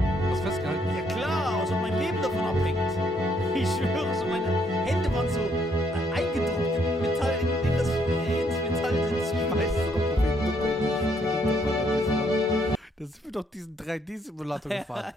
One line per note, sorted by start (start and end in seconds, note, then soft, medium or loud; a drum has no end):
0.00 0.18 F#1 soft
0.00 0.59 F#2 soft
0.00 5.05 E3 soft
0.00 0.17 F#4 soft
0.00 0.19 A4 soft
0.00 5.05 A4 soft
0.00 0.20 E5 soft
0.19 0.28 F#2 soft
0.19 0.40 F#4 soft
0.19 0.41 A4 soft
0.19 0.42 E5 soft
0.41 0.50 F#2 soft
0.41 0.60 F#4 soft
0.41 0.63 A4 soft
0.41 0.63 E5 soft
0.62 0.70 F#2 soft
0.62 0.81 F#4 soft
0.62 0.85 A4 soft
0.62 0.83 E5 soft
0.83 0.91 F#2 soft
0.83 1.03 F#4 soft
0.83 1.04 E5 soft
0.87 1.07 A4 soft
1.04 1.12 F#2 soft
1.04 1.25 F#4 soft
1.04 1.28 A4 soft
1.04 1.25 E5 soft
1.26 1.34 F#2 soft
1.26 1.46 F#4 soft
1.26 1.48 A4 soft
1.26 1.45 E5 soft
1.46 1.55 F#2 soft
1.46 1.67 F#4 soft
1.46 1.70 A4 soft
1.46 1.67 E5 soft
1.68 1.76 F#2 soft
1.68 1.90 F#4 soft
1.68 1.89 E5 soft
1.72 1.92 A4 soft
1.89 1.97 F#2 soft
1.89 2.10 F#4 soft
1.89 2.10 E5 soft
1.93 2.12 A4 soft
2.10 2.18 F#2 soft
2.10 2.31 F#4 soft
2.10 2.33 A4 soft
2.10 2.31 E5 soft
2.32 2.40 F#2 soft
2.32 2.51 F#4 soft
2.32 2.54 A4 soft
2.32 2.52 E5 soft
2.52 2.73 F#1 soft
2.52 2.61 F#2 soft
2.52 2.72 F#4 soft
2.52 2.76 A4 soft
2.52 2.72 E5 soft
2.73 2.81 F#2 soft
2.73 2.93 F#4 soft
2.73 2.94 E5 soft
2.78 2.96 A4 soft
2.94 3.02 F#2 soft
2.94 3.16 F#4 soft
2.94 3.18 A4 soft
2.94 3.15 E5 soft
3.16 3.25 F#2 soft
3.16 3.37 F#4 soft
3.16 3.39 A4 soft
3.16 3.37 E5 soft
3.38 3.46 F#2 soft
3.38 3.58 F#4 soft
3.38 3.60 A4 soft
3.38 3.59 E5 soft
3.60 3.68 F#2 soft
3.60 3.79 F#4 soft
3.60 3.80 A4 soft
3.60 3.80 E5 soft
3.80 3.89 F#2 soft
3.80 3.99 F#4 soft
3.80 4.03 A4 soft
3.80 4.01 E5 soft
4.01 4.10 F#2 soft
4.01 4.21 F#4 soft
4.01 4.22 E5 soft
4.06 4.25 A4 soft
4.23 4.32 F#2 soft
4.23 4.42 F#4 soft
4.23 4.46 A4 soft
4.23 4.42 E5 soft
4.43 4.54 F#2 soft
4.43 4.64 F#4 soft
4.43 4.65 E5 soft
4.48 4.68 A4 soft
4.65 4.75 F#2 soft
4.65 4.86 F#4 soft
4.65 4.87 E5 soft
4.70 4.89 A4 soft
4.87 4.96 F#2 soft
4.87 5.09 F#4 soft
4.87 5.10 A4 soft
4.87 5.08 E5 soft
5.08 5.28 E1 soft
5.08 5.17 E2 soft
5.08 10.00 E3 soft
5.08 5.27 G#4 soft
5.08 10.00 G#4 soft
5.08 5.31 B4 soft
5.08 5.28 E5 soft
5.08 taiko soft
5.28 5.39 E2 soft
5.28 5.49 G#4 soft
5.28 5.51 E5 soft
5.34 5.53 B4 soft
5.50 5.60 E2 soft
5.50 5.69 G#4 soft
5.50 5.73 E5 soft
5.55 5.74 B4 soft
5.71 5.80 E2 soft
5.71 5.91 G#4 soft
5.71 5.94 E5 soft
5.76 5.94 B4 soft
5.93 6.02 E2 soft
5.93 6.13 G#4 soft
5.93 6.15 B4 soft
5.93 6.15 E5 soft
6.14 6.24 E2 soft
6.14 6.33 G#4 soft
6.14 6.37 B4 soft
6.14 6.37 E5 soft
6.35 6.44 E2 soft
6.35 6.55 G#4 soft
6.35 6.58 E5 soft
6.40 6.59 B4 soft
6.56 6.66 E2 soft
6.56 6.76 G#4 soft
6.56 6.79 E5 soft
6.61 6.80 B4 soft
6.77 6.86 E2 soft
6.77 6.98 G#4 soft
6.81 7.00 B4 soft
6.81 7.01 E5 soft
6.99 7.08 E2 soft
6.99 7.20 G#4 soft
6.99 7.21 B4 soft
6.99 7.22 E5 soft
7.21 7.30 E2 soft
7.21 7.40 G#4 soft
7.21 7.43 B4 soft
7.21 7.43 E5 soft
7.41 7.50 E2 soft
7.41 7.62 G#4 soft
7.41 7.63 E5 soft
7.46 7.64 B4 soft
7.63 7.83 E1 soft
7.63 7.71 E2 soft
7.63 7.83 G#4 soft
7.63 7.84 B4 soft
7.63 7.85 E5 soft
7.84 7.93 E2 soft
7.84 8.05 G#4 soft
7.84 8.06 B4 soft
7.84 8.05 E5 soft
8.07 8.15 E2 soft
8.07 8.27 G#4 soft
8.07 8.27 B4 soft
8.07 8.25 E5 soft
8.26 8.35 E2 soft
8.26 8.47 G#4 soft
8.26 8.48 B4 soft
8.26 8.47 E5 soft
8.48 8.57 E2 soft
8.48 8.68 G#4 soft
8.48 8.69 B4 soft
8.48 8.69 E5 soft
8.70 8.78 E2 soft
8.70 8.89 G#4 soft
8.70 8.89 B4 soft
8.70 8.90 E5 soft
8.90 8.98 E2 medium
8.90 9.09 G#4 soft
8.90 9.10 B4 soft
8.90 9.12 E5 soft
9.10 9.19 E2 soft
9.10 9.31 G#4 soft
9.10 9.32 B4 soft
9.10 9.33 E5 soft
9.32 9.41 E2 soft
9.32 9.52 G#4 soft
9.32 9.53 B4 soft
9.32 9.53 E5 soft
9.53 9.62 E2 soft
9.53 9.72 G#4 soft
9.53 9.74 B4 soft
9.53 9.74 E5 soft
9.73 9.84 E2 medium
9.73 9.93 G#4 soft
9.73 9.96 B4 soft
9.73 9.96 E5 soft
9.94 10.05 E2 soft
9.94 10.16 G#4 soft
9.94 10.17 B4 soft
9.94 10.17 E5 soft
10.15 10.25 D2 soft
10.15 10.37 D2 medium
10.15 12.75 F#3 medium
10.15 10.36 A4 soft
10.15 12.75 A4 medium
10.15 10.37 F#5 soft
10.15 taiko soft
10.20 10.37 D5 soft
10.37 10.47 D2 soft
10.37 10.57 A4 soft
10.37 10.59 D5 soft
10.37 10.59 F#5 soft
10.58 10.67 D2 soft
10.58 10.78 A4 soft
10.58 10.79 D5 soft
10.58 10.80 F#5 soft
10.79 10.88 D2 medium
10.79 10.98 A4 soft
10.79 11.01 D5 soft
10.79 11.01 F#5 soft
10.99 11.09 D2 soft
10.99 11.21 A4 soft
10.99 11.22 F#5 soft
11.04 11.23 D5 soft
11.22 11.31 D2 soft
11.22 11.42 A4 soft
11.22 11.44 D5 soft
11.22 11.44 F#5 soft
11.43 11.51 D2 medium
11.43 11.62 A4 soft
11.43 11.65 D5 soft
11.43 11.65 F#5 soft
11.63 11.73 D2 medium
11.63 11.84 A4 soft
11.63 11.86 D5 soft
11.63 11.86 F#5 soft
11.85 11.93 D2 soft
11.85 12.05 A4 soft
11.85 12.07 D5 soft
11.85 12.05 F#5 soft
12.06 12.15 D2 medium
12.06 12.27 A4 soft
12.06 12.27 D5 soft
12.06 12.27 F#5 soft
12.27 12.35 D2 soft
12.27 12.48 A4 soft
12.27 12.48 D5 soft
12.27 12.47 F#5 soft
12.48 12.57 D2 soft
12.48 12.69 A4 soft
12.48 12.69 D5 soft
12.48 12.69 F#5 soft
12.69 12.75 D2 medium
12.69 12.75 A4 soft
12.69 12.75 D5 soft
12.69 12.75 F#5 soft